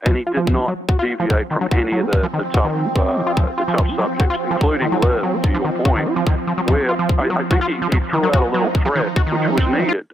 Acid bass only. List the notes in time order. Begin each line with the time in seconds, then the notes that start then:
0.06 F3
0.27 F4
0.37 F3
0.58 F4
0.68 F#3
0.89 F#4
0.99 F4
1.20 F3
1.30 F#3
1.51 D#3
1.61 F#3
1.71 F#4
1.92 F#3
2.02 C4
2.23 F3
2.34 D#3
2.54 F#4
2.65 D#3
2.85 C4
2.96 C4
3.16 D#3
3.27 F4
3.37 F3
3.58 F4
3.68 F3
3.89 F4
3.99 F#3
4.20 F#4
4.30 F4
4.51 F3
4.61 F#3
4.82 D#3
4.92 F#3
5.02 F#4
5.23 F#3
5.33 C4
5.54 F3
5.64 D#3
5.85 F#4
5.96 D#3
6.06 F4
6.16 F3
6.27 D#3
6.47 F3
6.58 F#3
6.68 F3
6.89 F4
6.99 F3
7.20 F4
7.30 F#3
7.51 F#4
7.61 F4
7.82 F3
7.92 F#3
8.13 D#3
8.23 F#3
8.33 F#4
8.54 F#3
8.64 C4
8.85 F3
8.96 D#3
9.16 F#4
9.27 D#3
9.47 C4
9.58 C4
9.78 D#3
9.89 F4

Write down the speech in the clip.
And he did not deviate from any of the the tough uh, the tough subjects, including LIV. To your point, where I, I think he, he threw out a little threat, which was needed.